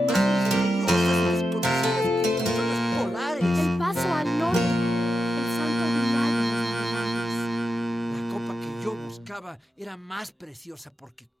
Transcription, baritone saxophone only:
0.14 0.62 C3 medium
0.88 1.37 F2 loud
1.63 1.98 C3 medium
2.46 3.07 A#2 medium
3.40 3.76 F2 medium
3.95 4.22 C3 medium
4.25 4.52 A#2 medium
4.55 9.31 A#2 medium

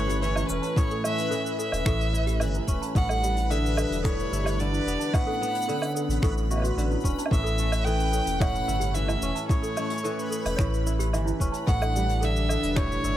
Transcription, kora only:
0.00 0.76 A2 medium
0.00 0.22 E3 medium
0.00 1.03 A3 medium
0.00 2.12 E4 medium
0.23 1.31 E3 medium
0.50 2.67 C#4 medium
0.77 1.84 A2 loud
1.04 3.04 A3 medium
1.31 2.40 E3 medium
1.86 2.95 A2 medium
2.13 3.70 E4 medium
2.41 3.56 E3 medium
2.68 3.56 C#4 medium
2.96 3.55 A2 medium
3.23 3.55 G3 medium
3.50 4.60 D3 medium
4.05 4.64 A2 medium
4.33 5.89 E4 medium
4.60 5.68 D3 medium
4.87 5.41 B3 medium
5.15 5.73 A2 medium
5.41 7.37 B3 medium
5.69 6.27 D3 medium
6.23 6.82 A2 medium
6.51 7.97 F#4 medium
6.78 7.36 D3 medium
7.04 8.78 C#4 medium
7.32 8.40 A2 medium
7.59 9.76 A3 medium
7.87 8.95 E3 medium
8.41 9.49 A2 medium
8.68 10.85 E4 medium
8.95 10.04 E3 medium
9.23 11.39 C#4 medium
9.50 10.58 A2 medium
9.77 11.77 A3 medium
10.04 11.13 E3 medium
10.59 11.67 A2 medium
10.87 12.43 E4 medium
11.14 12.29 E3 medium
11.41 12.29 C#4 medium
11.68 12.27 A2 loud
11.95 12.27 G3 medium
12.23 13.17 D3 medium
12.76 13.17 A2 medium
13.04 13.17 E4 medium

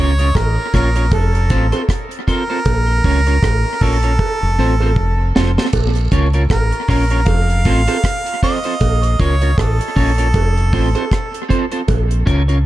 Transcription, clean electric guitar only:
0.00 0.11 C#4 medium
0.00 0.12 F4 medium
0.00 0.12 A#4 medium
0.00 0.12 C#5 loud
0.19 0.28 C#4 medium
0.19 0.28 F4 medium
0.19 0.28 A#4 medium
0.19 0.28 C#5 medium
0.73 0.88 C#4 medium
0.73 0.88 F4 medium
0.73 0.89 A#4 medium
0.73 0.89 C#5 loud
0.96 1.05 C#4 soft
0.96 1.05 F4 soft
0.96 1.04 A#4 medium
0.96 1.04 C#5 medium
1.50 1.65 C4 medium
1.50 1.65 F4 loud
1.50 1.66 A4 medium
1.50 1.66 C5 loud
1.72 1.82 C4 medium
1.72 1.81 F4 medium
1.72 1.81 A4 medium
1.72 1.81 C5 medium
2.27 2.42 C4 medium
2.27 2.42 F4 medium
2.27 2.42 A4 medium
2.27 2.43 C5 medium
2.50 2.59 C4 soft
2.50 2.59 F4 medium
2.50 2.58 A4 medium
2.50 2.58 C5 medium
3.05 3.19 C#4 medium
3.05 3.19 F4 medium
3.05 3.19 A#4 medium
3.05 3.19 C#5 medium
3.27 3.36 C#4 medium
3.27 3.36 F4 medium
3.27 3.35 A#4 medium
3.27 3.35 C#5 medium
3.82 3.96 C#4 medium
3.82 3.96 F4 medium
3.82 3.96 A#4 medium
3.82 3.97 C#5 medium
4.04 4.12 C#4 soft
4.04 4.12 F4 soft
4.04 4.12 A#4 medium
4.04 4.12 C#5 medium
4.58 4.73 C4 medium
4.58 4.73 F4 medium
4.58 4.73 A4 medium
4.58 4.73 C5 loud
4.81 4.90 C4 soft
4.81 4.90 F4 soft
4.81 4.89 A4 medium
4.81 4.89 C5 medium
5.35 5.50 C4 medium
5.35 5.50 F4 medium
5.35 5.50 A4 medium
5.35 5.50 C5 medium
5.58 5.66 C4 soft
5.58 5.66 F4 medium
5.58 5.66 A4 medium
5.58 5.66 C5 medium
6.12 6.26 C#4 medium
6.12 6.27 F4 medium
6.12 6.27 A#4 medium
6.12 6.27 C#5 loud
6.34 6.43 C#4 medium
6.34 6.43 F4 medium
6.34 6.42 A#4 medium
6.34 6.42 C#5 medium
6.88 7.03 C#4 medium
6.88 7.03 F4 medium
6.88 7.03 A#4 medium
6.88 7.04 C#5 medium
7.11 7.20 C#4 soft
7.11 7.20 F4 medium
7.11 7.19 A#4 medium
7.11 7.19 C#5 medium
7.66 7.80 C4 loud
7.66 7.80 F4 loud
7.66 7.81 A4 loud
7.66 7.81 C5 medium
7.88 7.96 C4 medium
7.88 7.96 F4 medium
7.88 7.96 A4 medium
7.88 7.96 C5 medium
8.43 8.57 C4 medium
8.43 8.57 F4 medium
8.43 8.57 A4 medium
8.43 8.58 C5 loud
8.65 8.74 C4 medium
8.65 8.73 F4 medium
8.65 8.73 A4 medium
8.65 8.73 C5 medium
9.19 9.34 C#4 medium
9.19 9.34 F4 medium
9.19 9.34 A#4 medium
9.19 9.34 C#5 loud
9.42 9.50 C#4 soft
9.42 9.50 F4 medium
9.42 9.50 A#4 medium
9.42 9.50 C#5 medium
9.96 10.10 C#4 medium
9.96 10.11 F4 medium
9.96 10.11 A#4 medium
9.96 10.11 C#5 medium
10.18 10.27 C#4 soft
10.18 10.27 F4 medium
10.18 10.27 A#4 medium
10.18 10.27 C#5 medium
10.73 10.87 C4 medium
10.73 10.88 F4 loud
10.73 10.88 A4 loud
10.73 10.88 C5 loud
10.95 11.04 C4 soft
10.95 11.04 F4 medium
10.95 11.04 A4 medium
10.95 11.03 C5 medium
11.49 11.64 C4 medium
11.49 11.64 F4 medium
11.49 11.64 A4 medium
11.49 11.65 C5 loud
11.72 11.81 C4 soft
11.72 11.81 F4 soft
11.72 11.81 A4 medium
11.72 11.80 C5 medium
12.26 12.41 C#4 medium
12.26 12.41 F4 medium
12.26 12.41 A#4 loud
12.26 12.41 C#5 medium
12.48 12.58 C#4 soft
12.48 12.58 F4 medium
12.48 12.57 A#4 medium
12.48 12.57 C#5 medium

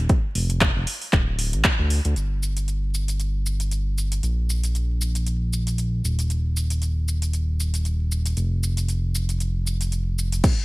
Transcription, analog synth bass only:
0.35 0.72 F1 loud
0.76 0.85 F1 medium
1.13 1.55 D1 loud
1.53 1.63 A1 loud
1.79 2.00 D2 medium
2.05 2.14 D2 medium
2.16 4.21 G1 medium
4.23 6.02 A#1 medium
6.04 8.35 D#1 medium
8.37 10.42 F1 medium

